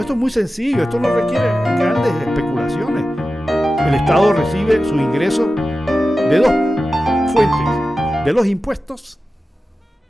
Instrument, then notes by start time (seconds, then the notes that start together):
grand piano
0.73 A#2
1.04 F3 A#3 F4 D5
1.35 A2 D#5
1.65 F3 C4 F4 F5
1.80 D5
1.95 A#2 A#4
2.26 D3 A#3 F4
2.56 D3 A#3 F4
2.87 D3 A#3 F4
3.18 D#2
3.48 D#3 A#3 G4 D#5
3.64 G5
3.78 D2 F5
3.93 G#5
4.06 G#3 A#3 F4 G5
4.22 D5
4.36 D#2 A#4
4.68 G3 A#3 D#4
4.97 G3 A#3 D#4
5.27 G3 A#3 D#4
5.57 D#2
5.87 G3 C4 D#4 D5
6.17 G3 C4 D#4 D#5
6.47 G3 C4 D#4 F5
6.77 D#2
6.93 A5
7.06 A3 C4 F4 G5
7.36 D2 A5
7.53 C6
7.66 A#3 D4 F4 A#5
7.97 D#2 G5
8.13 F5